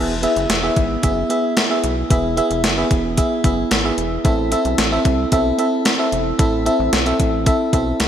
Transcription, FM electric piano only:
Already playing: B3 E4 G#4 E5
0.22 B3 E4 G#4 E5
0.62 B3 E4 G#4 E5
1.03 B3 E4 G#4 E5
1.29 B3 E4 G#4 E5
1.70 B3 E4 G#4 E5
2.10 B3 E4 G#4 E5
2.37 B3 E4 G#4 E5
2.77 B3 E4 G#4 E5
3.17 B3 E4 G#4 E5
3.44 B3 E4 G#4 E5
3.84 B3 E4 G#4 E5
4.24 C4 E4 A4 E5
4.51 C4 E4 A4 E5
4.91 C4 E4 A4 E5
5.32 C4 E4 A4 E5
5.58 C4 E4 A4 E5
5.98 C4 E4 A4 E5
6.39 C4 E4 A4 E5
6.66 C4 E4 A4 E5
7.06 C4 E4 A4 E5
7.46 C4 E4 A4 E5
7.73 C4 E4 A4 E5

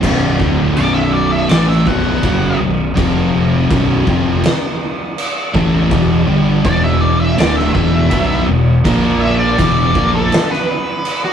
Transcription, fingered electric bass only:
0.03 B0
0.40 D1
0.77 B0
1.50 A1
1.86 B0
2.23 F#1
2.59 B0
2.97 F1
3.70 B0
4.07 F1
5.54 A1
5.91 E1
6.27 G1
6.65 E1
7.38 D1
7.75 E1
8.11 B1
8.48 E1
8.85 A#1
9.59 E1
9.95 A#1

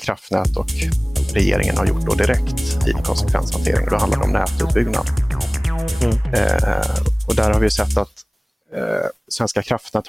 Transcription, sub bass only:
0.68 C#2
1.16 C#2
1.63 C#2
2.10 C#2
2.57 C#2
3.05 C#2
3.52 C#2
3.99 C#2
4.46 C#2
4.93 C#2
5.41 C#2
5.88 C#2
6.35 C#2
6.82 C#2
7.30 C#2
7.77 C#2

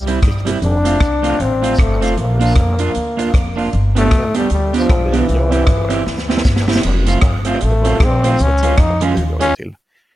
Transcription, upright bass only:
Already playing: C2
0.23 G1
0.62 F1
1.01 C2
1.40 A1
1.79 G1
2.02 F1
2.17 A#1
2.56 F2
2.96 D2
3.34 F1
3.73 G1
4.12 D2
4.51 D2
4.90 B1
5.29 C2
5.67 G1
6.07 D2
6.45 G1
6.84 F1
7.22 G1
7.62 A1
8.00 A#1
8.40 C#2
8.78 F2
9.17 D#2

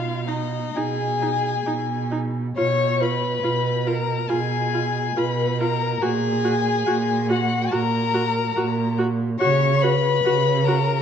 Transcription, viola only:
0.28 D#4
0.77 D#4
1.22 D#4
1.66 D#4
2.12 D#4
2.57 F4
3.01 F4
3.43 F4
3.86 F4
4.29 F4
4.74 F4
5.17 F4
5.60 F4
6.02 F#4
6.44 F#4
6.87 F#4
7.29 F#4
7.72 F#4
8.14 F#4
8.56 F#4
8.98 F#4
9.40 F#4
9.84 F#4
10.25 F#4
10.67 F#4

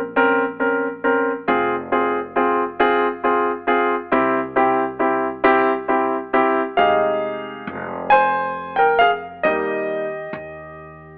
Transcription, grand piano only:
0.16 C4 C#4 A#4
0.60 C4 C#4 A#4
1.04 C4 C#4 A#4
1.48 C4 F4 G#4
1.92 C4 F4 G#4
2.36 C4 F4 G#4
2.80 C4 F4 G#4
3.24 C4 F4 G#4
3.67 C4 F4 G#4
4.12 C4 E4 G4
4.56 C4 E4 G4
4.99 C4 E4 G4
5.44 C4 E4 G4
5.88 C4 E4 G4
6.33 C4 E4 G4
6.77 G#3 D#4 G4 G#4 F5
8.10 C5 G#5
8.76 A#4 G5
8.99 G#4 F5
9.43 G3 A#3 D#4 G4 D#5

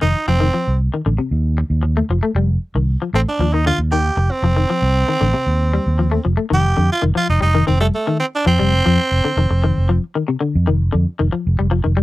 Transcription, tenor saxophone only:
0.02 D#4
0.28 C4
3.15 C4
3.28 D4
3.53 D#4
3.67 F4
3.92 G4
4.31 C4
6.54 G4
6.92 F4
7.17 F4
7.30 D#4
7.42 D#4
7.67 C4
7.80 A3
7.95 A3
8.20 C4
8.35 D4
8.47 C4

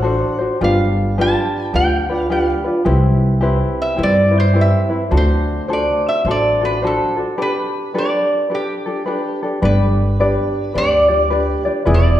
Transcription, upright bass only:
Already playing: A1
0.61 G1
1.74 D2
2.86 C2
3.99 G2
5.11 D2
6.25 A1
9.63 G1
10.75 D2
11.87 E1

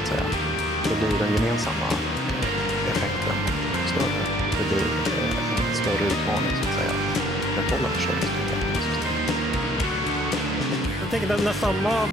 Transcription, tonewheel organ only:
Already playing: A4
0.34 G4
0.86 D#4
1.13 D#4
2.42 A#4
2.95 C5
3.48 A#4
3.73 C5
4.00 D5
4.55 A#4
5.07 D5
5.60 C5
5.87 D5
6.14 D#5
6.66 G4
7.20 A#4
7.72 A4
8.26 G4
8.78 A#4
9.05 C5
9.30 A#4
9.84 F#4
11.67 A#4
11.80 G4
12.02 E4
12.07 F4

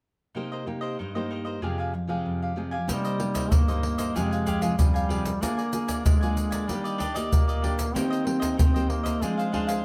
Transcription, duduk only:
2.89 G3
3.52 A#3
4.17 G#3
4.78 G3
5.42 A#3
6.05 G#3
6.69 G3
7.32 A#3
7.95 C4
8.59 C4
8.90 A#3
9.23 G#3

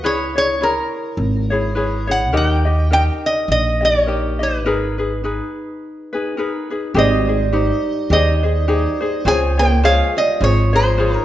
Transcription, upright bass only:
0.03 C#2
1.17 G#1
2.33 D#2
3.48 A#1
4.63 G#1
6.94 G#1
8.10 D#2
9.25 C#2
10.41 G#1

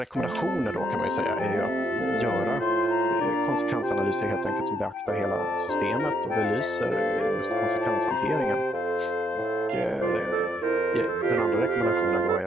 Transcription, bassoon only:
0.16 F2
0.78 F2
1.38 F2
1.99 C2
2.60 A2
3.21 A#2
3.83 C3
5.07 F2
5.68 F2
6.29 F2
6.90 G2
7.50 A2
8.11 C3
8.73 F2
9.37 A2
10.01 F2
10.62 F2
11.23 F2
11.83 F2

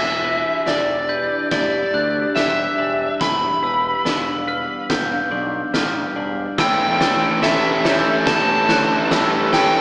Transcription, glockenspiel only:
Already playing: E6
1.09 G6
1.94 F#6
2.36 E6
3.64 E6
4.48 F6
4.90 G6
5.74 F6
6.58 E6
7.85 G6
8.69 F#6
9.11 E6

